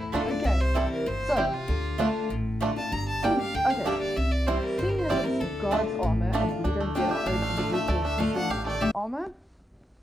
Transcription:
Already playing: steel-string acoustic guitar A2
0.00 fiddle E4
0.12 upright bass D2, steel-string acoustic guitar D3 A3 D4 F4, mandolin A3 F4 D5 A5, five-string banjo A3 D4, fiddle A4
0.28 steel-string acoustic guitar D4 F4, fiddle D5
0.44 upright bass C2, steel-string acoustic guitar C3, fiddle E5
0.61 fiddle C5
0.74 steel-string acoustic guitar E3 G3 C4 E4, five-string banjo G3 C4 E4, mandolin C4 E4 C5 G5, fiddle A4
0.92 fiddle A#4
1.06 upright bass G1, steel-string acoustic guitar A#2, fiddle C5
1.36 steel-string acoustic guitar C3, five-string banjo G3 C4 E4, mandolin C4 E4 C5 G5, fiddle G4
1.53 fiddle F4
1.68 upright bass D2, steel-string acoustic guitar D3
1.98 steel-string acoustic guitar D3 A3 D4 F4, mandolin A3 F4 D5 A5, five-string banjo A3 D4
2.29 upright bass A1, steel-string acoustic guitar A2
2.60 steel-string acoustic guitar D3 A3 D4 F4, mandolin A3 F4 D5 A5, five-string banjo A3 D4
2.76 steel-string acoustic guitar D4 F4, fiddle A5
2.92 upright bass G1, steel-string acoustic guitar G2, fiddle A#5
3.08 fiddle A5
3.22 steel-string acoustic guitar G3 A#3 D4 G4, five-string banjo G3 D4, mandolin A#3 G4 D5 G5, fiddle G5
3.39 steel-string acoustic guitar D4 G4, fiddle F5
3.54 upright bass D2, steel-string acoustic guitar D3, fiddle G5
3.70 fiddle F5
3.84 steel-string acoustic guitar G3 A#3 D4 G4, five-string banjo G3 D4, mandolin A#3 G4 D5 G5, fiddle E5
4.01 fiddle D5
4.16 upright bass C2, steel-string acoustic guitar C3, fiddle E5
4.32 fiddle D5
4.47 steel-string acoustic guitar E3 G3 C4 E4, five-string banjo G3 C4 E4, mandolin C4 E4 C5 G5, fiddle C5
4.63 fiddle A#4
4.78 upright bass G1, steel-string acoustic guitar G2, fiddle C5
4.89 fiddle A#4
4.98 fiddle C5
5.09 steel-string acoustic guitar E3 G3 C4 E4, five-string banjo G3 C4 E4, mandolin C4 E4 C5 G5, fiddle D5
5.24 steel-string acoustic guitar C4 E4, fiddle A#4
5.40 upright bass D2, steel-string acoustic guitar D3, fiddle A4
5.71 steel-string acoustic guitar D3 A3 D4 F4, mandolin A3 F4 D5 A5, five-string banjo A3 D4
6.02 upright bass A1, steel-string acoustic guitar A2
6.33 steel-string acoustic guitar D3 A3 D4 F4, mandolin A3 F4 D5 A5, five-string banjo A3 D4
6.49 steel-string acoustic guitar D4 F4
6.64 upright bass D2, steel-string acoustic guitar D3, five-string banjo D4
6.80 five-string banjo A3
6.95 steel-string acoustic guitar D3 A3 D4 F4, five-string banjo D4, fiddle G5
7.11 steel-string acoustic guitar D4 F4, five-string banjo G4, fiddle E5
7.26 upright bass A1, steel-string acoustic guitar A2, five-string banjo D4, fiddle F5
7.42 five-string banjo A3
7.56 steel-string acoustic guitar D3 A3 D4 F4, five-string banjo D3
7.72 five-string banjo A3, steel-string acoustic guitar D4 F4, fiddle E5
7.88 upright bass D2, steel-string acoustic guitar D3, five-string banjo A3, fiddle D5
8.03 five-string banjo D4, fiddle E5
8.18 steel-string acoustic guitar D3 A3 D4 F4, five-string banjo A3, fiddle F5
8.34 five-string banjo D4, steel-string acoustic guitar D4 F4, fiddle F#5
8.49 upright bass A1, steel-string acoustic guitar A2, five-string banjo G4, fiddle F5
8.66 five-string banjo A3, fiddle D5
8.81 steel-string acoustic guitar D3 A3 D4 F4, five-string banjo G4, fiddle E5

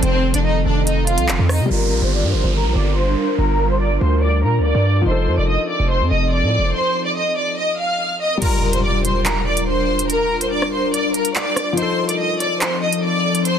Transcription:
Already playing: felt piano D#3 F3 A4, ambient pad D#3 F3 C4 A4
0.03 808-style bass F1, violin section C4 C5, closed hi-hat
0.34 808-style bass F1, violin section D4 D5, closed hi-hat
0.45 violin section D#4 D#5
0.65 808-style bass F1, violin section D4 D5
0.87 violin section D#4 D#5, closed hi-hat
1.07 violin section F4 F5, closed hi-hat
1.18 808-style bass C2, closed hi-hat
1.29 808-style bass F1, clap
1.39 808-style bass F2
1.49 violin section D#4 D#5, cross-stick, open hi-hat
1.60 808-style bass C3
1.66 felt piano G3
1.70 808-style bass G1, ambient pad G3 D4 F4 A#4, felt piano F4, violin section A#4 A#5, downlifter
1.75 felt piano A#4
1.91 808-style bass A#1
2.02 808-style bass G1, violin section C5 C6
2.13 violin section D5 D6
2.23 808-style bass G2
2.33 808-style bass G1, violin section C5 C6
2.44 808-style bass G1
2.54 violin section A#4 A#5
2.65 808-style bass A#1
2.75 808-style bass G1, violin section D5 D6
2.96 violin section C5 C6
3.38 808-style bass G1, violin section A#4 A#5
3.70 violin section C5 C6
3.80 violin section D5 D6
4.01 808-style bass D2, violin section C5 C6
4.22 violin section D5 D6
4.43 808-style bass A#2, violin section A#4 A#5
4.59 808-style bass D2
4.64 violin section D5 D6
4.75 808-style bass G2
5.02 felt piano F3
5.06 808-style bass F1, ambient pad F3 C4 D#4 A4, felt piano D#4, violin section C5 C6
5.11 felt piano A4
5.27 808-style bass F2
5.38 808-style bass F1, violin section D5 D6
5.48 violin section D#5 D#6
5.69 violin section D5 D6
5.80 808-style bass F1
5.90 violin section C5 C6
6.01 808-style bass F2
6.11 808-style bass F1, violin section D#5 D#6
6.32 violin section D5 D6
6.42 808-style bass A2
6.58 808-style bass F1
6.74 violin section C5 C6
7.05 violin section D5 D6
7.16 violin section D#5 D#6
7.37 violin section D5 D6
7.58 violin section D#5 D#6
7.79 violin section F5 F6
8.21 violin section D#5 D#6
8.37 felt piano G3, violin section A#4
8.42 ambient pad G3 D4 F4 A#4, felt piano F4, violin section A#5, closed hi-hat, crash, impact
8.47 felt piano A#4
8.73 violin section C5 C6, closed hi-hat
8.84 violin section D5 D6
9.05 violin section C5 C6, closed hi-hat
9.26 violin section A#4 A#5, clap, closed hi-hat
9.47 violin section D5 D6
9.57 closed hi-hat
9.67 violin section C5 C6
9.99 closed hi-hat
10.09 violin section A#4 A#5, closed hi-hat
10.41 violin section C5 C6, closed hi-hat
10.51 violin section D5 D6
10.62 cross-stick
10.73 violin section C5 C6
10.93 violin section D5 D6, closed hi-hat
11.14 violin section A#4 A#5, closed hi-hat
11.25 closed hi-hat
11.35 violin section D5 D6, clap
11.56 cross-stick, closed hi-hat
11.73 felt piano F3
11.77 ambient pad F3 C4 D#4 A4, felt piano D#4, violin section C5 C6, closed hi-hat
11.82 felt piano A4
12.09 violin section D5 D6, closed hi-hat
12.19 violin section D#5 D#6
12.40 violin section D5 D6, closed hi-hat
12.61 violin section C5 C6, clap, closed hi-hat
12.82 violin section D#5 D#6
12.93 closed hi-hat
13.03 violin section D5 D6
13.35 closed hi-hat
13.45 violin section C5 C6, closed hi-hat

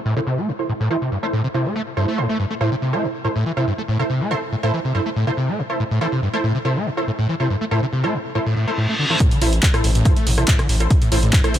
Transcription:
0.05 acid bass A2
0.16 acid bass C3, synth stab E4 A4 C5
0.27 acid bass C3
0.38 acid bass A3
0.48 acid bass A2
0.59 synth stab E4 A4 C5
0.69 acid bass A2
0.80 acid bass A2
0.90 acid bass E3, synth stab E4 A4 C5
1.02 acid bass C3
1.12 acid bass G2
1.23 acid bass A3, synth stab E4 A4 C5
1.33 acid bass A2
1.44 acid bass C3
1.54 acid bass C3, synth stab E4 A4 C5
1.66 acid bass A3
1.76 acid bass A3
1.97 acid bass G2, synth stab E4 A4 C5
2.08 acid bass A3
2.18 acid bass A2, synth stab E4 A4 C5
2.29 acid bass A3
2.39 acid bass G2
2.51 acid bass A3
2.61 acid bass A2, synth stab E4 A4 C5
2.72 acid bass C3
2.82 acid bass C3
2.93 acid bass A3, synth stab E4 A4 C5
3.03 acid bass A2
3.25 acid bass A2, synth stab E4 A4 C5
3.36 acid bass A2
3.46 acid bass E3
3.57 acid bass C3, synth stab E4 A4 C5
3.67 acid bass G2
3.78 acid bass A3
3.88 acid bass A2
3.99 acid bass C3, synth stab E4 A4 C5
4.10 acid bass C3
4.21 acid bass A3
4.31 acid bass A2, synth stab E4 A4 C5
4.52 acid bass A2
4.63 acid bass A2, synth stab E4 A4 C5
4.74 acid bass E3
4.85 acid bass C3
4.95 acid bass G2, synth stab E4 A4 C5
5.06 acid bass A3
5.16 acid bass A2
5.27 acid bass C3, synth stab E4 A4 C5
5.37 acid bass C3
5.48 acid bass A3
5.59 acid bass A2
5.70 synth stab E4 A4 C5
5.80 acid bass A2
5.91 acid bass A2
6.01 acid bass E3, synth stab E4 A4 C5
6.12 acid bass C3
6.22 acid bass G2
6.33 acid bass A3, synth stab E4 A4 C5
6.44 acid bass A2
6.55 acid bass C3
6.65 acid bass C3, synth stab E4 A4 C5
6.76 acid bass A3
6.86 acid bass A2
6.97 synth stab E4 A4 C5
7.08 acid bass A2
7.19 acid bass A2
7.29 acid bass E3
7.40 acid bass C3, synth stab E4 A4 C5
7.50 acid bass G2
7.61 acid bass A3
7.71 acid bass A2, synth stab E4 A4 C5
7.82 acid bass C3
7.93 acid bass C3
8.04 acid bass A3, synth stab E4 A4 C5
8.14 acid bass A2
8.35 acid bass A2, synth stab E4 A4 C5, reverse cymbal
8.46 acid bass A2
8.56 acid bass A2
8.68 acid bass A3, synth stab E4 A4 C5
8.78 acid bass A2
8.89 acid bass A3
8.99 acid bass D3
9.10 acid bass E3, synth stab E4 A4 C5
9.20 acid bass A2, kick, closed hi-hat
9.31 acid bass D3, closed hi-hat
9.42 acid bass A1, analog synth bass A1, synth stab E4 A4 C5, open hi-hat
9.53 closed hi-hat
9.63 acid bass A2, kick, clap, closed hi-hat
9.74 acid bass A2, synth stab E4 A4 C5, cross-stick, closed hi-hat
9.84 analog synth bass A1, acid bass A2, open hi-hat
9.95 acid bass A2, closed hi-hat
10.05 acid bass G2, synth stab E4 A4 C5, kick, closed hi-hat
10.16 acid bass A3, closed hi-hat
10.27 analog synth bass A1, acid bass G2, open hi-hat
10.38 acid bass C3, synth stab E4 A4 C5, cross-stick, closed hi-hat
10.48 acid bass A2, kick, clap, closed hi-hat
10.59 acid bass D3, cross-stick, closed hi-hat
10.69 acid bass A1, analog synth bass A1, open hi-hat
10.80 synth stab E4 A4 C5, closed hi-hat
10.90 acid bass A2, kick, closed hi-hat
11.02 acid bass A2, closed hi-hat
11.12 analog synth bass A1, acid bass A2, synth stab E4 A4 C5, open hi-hat
11.23 acid bass A2, closed hi-hat
11.33 acid bass G2, kick, clap, closed hi-hat
11.44 acid bass A3, synth stab E4 A4 C5, cross-stick, closed hi-hat
11.54 analog synth bass A1, acid bass G2, open hi-hat

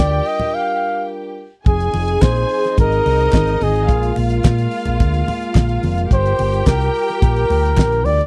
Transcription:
Already playing: fingered electric bass D2, french horn section G3 D4 F4 A#4, string section G4 G5, flugelhorn D5
0.25 flugelhorn D#5, open hi-hat
0.40 low conga
0.54 flugelhorn F5
1.65 fingered electric bass F1, french horn section F3 C4 D#4 G#4, string section G#4 G#5, flugelhorn G#4, kick, closed hi-hat, muted conga
1.80 closed hi-hat
1.94 fingered electric bass F1, open hi-hat, muted conga
2.08 closed hi-hat
2.21 fingered electric bass A#1, flugelhorn C5, kick, snare, clap, closed hi-hat, high conga
2.36 closed hi-hat
2.49 open hi-hat
2.64 snare, closed hi-hat
2.77 fingered electric bass G#1, string section D#4 D#5, flugelhorn A#4, kick, closed hi-hat, muted conga
2.92 closed hi-hat
3.06 fingered electric bass C2, open hi-hat, muted conga
3.20 closed hi-hat
3.32 fingered electric bass G#1, kick, snare, clap, closed hi-hat, high conga
3.47 closed hi-hat
3.61 fingered electric bass G#1, flugelhorn G#4, open hi-hat, high conga
3.76 closed hi-hat
3.88 fingered electric bass A#1, french horn section G#3 A#3, string section F4 F5, kick, closed hi-hat
4.03 closed hi-hat
4.16 fingered electric bass A#1, open hi-hat, muted conga
4.30 closed hi-hat
4.43 fingered electric bass A#2, kick, snare, clap, closed hi-hat, high conga
4.58 closed hi-hat
4.71 open hi-hat
4.85 fingered electric bass A#1, closed hi-hat, low conga
5.00 fingered electric bass D2, kick, closed hi-hat, muted conga
5.14 closed hi-hat
5.28 open hi-hat, muted conga, low conga
5.42 closed hi-hat
5.55 fingered electric bass A#1, kick, snare, clap, closed hi-hat, high conga
5.69 closed hi-hat
5.83 fingered electric bass F1, open hi-hat, high conga
5.98 closed hi-hat
6.10 fingered electric bass G1, french horn section G3 F4 A#4, string section G4 G5, kick, closed hi-hat, muted conga
6.14 flugelhorn C5
6.26 closed hi-hat
6.39 fingered electric bass G1, open hi-hat, muted conga
6.53 closed hi-hat
6.66 fingered electric bass C2, flugelhorn A#4, kick, snare, clap, closed hi-hat, high conga
6.81 closed hi-hat
6.94 open hi-hat
7.08 snare, closed hi-hat
7.22 fingered electric bass A#1, flugelhorn A#4, kick, closed hi-hat, muted conga
7.36 closed hi-hat
7.50 fingered electric bass D2, open hi-hat, muted conga
7.65 closed hi-hat
7.77 fingered electric bass A#1, kick, snare, clap, closed hi-hat, high conga
7.92 closed hi-hat
8.05 fingered electric bass D2, flugelhorn D5, open hi-hat, high conga
8.21 closed hi-hat

